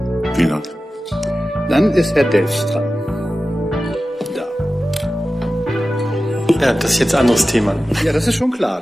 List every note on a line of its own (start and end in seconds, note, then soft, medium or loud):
0.00 0.17 B1 loud
0.00 0.19 D4 medium
0.00 0.19 F#4 medium
0.00 0.20 A4 medium
0.00 1.08 A4 loud
0.00 0.20 C#5 loud
0.23 0.42 B1 medium
0.23 0.45 D4 medium
0.23 0.45 F#4 medium
0.23 0.46 A4 medium
0.23 0.46 E5 medium
1.11 1.45 A1 medium
1.11 3.25 D5 loud
1.55 2.13 A1 medium
2.19 2.99 A2 medium
2.19 3.66 D4 medium
2.19 3.67 E4 medium
2.19 3.67 G4 medium
2.19 3.68 B4 loud
3.07 3.64 A1 medium
3.29 3.91 A4 loud
3.71 3.90 A1 loud
3.71 3.93 D4 medium
3.71 3.93 E4 medium
3.71 3.94 G4 medium
3.71 3.94 D5 medium
3.94 4.14 B4 medium
4.16 4.83 B4 loud
4.59 4.93 G1 medium
4.82 5.24 D5 loud
5.02 5.60 A1 medium
5.25 5.85 B4 loud
5.66 6.47 A2 medium
5.66 7.14 D4 medium
5.66 7.14 E4 medium
5.66 7.15 G4 medium
5.66 7.15 B4 loud
5.89 6.13 B4 medium
6.12 6.32 G4 medium
6.33 7.16 G4 medium
6.55 7.12 A1 loud
7.19 7.37 A1 medium
7.19 7.41 D4 medium
7.19 7.41 E4 medium
7.19 7.41 G4 medium
7.19 7.42 D5 medium
7.43 8.42 A1 loud
8.07 8.42 A4 loud